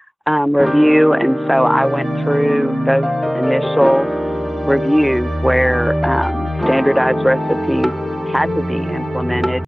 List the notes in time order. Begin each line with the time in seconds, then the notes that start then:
0.59 C3 D#3 A#3 C4 D5
0.65 D4 G4
3.03 C5 F5
3.23 A#4 D#5
3.43 A4 D5
3.63 G4 C5
3.79 D#2 D#3 F3 A#3 D4 G4 D5
3.85 D#4 G4
5.83 D5
6.03 F5
6.23 G5
6.59 F2 F3 A3 C4 A4 A5
6.64 D#4 G4
7.84 cross-stick
9.44 cross-stick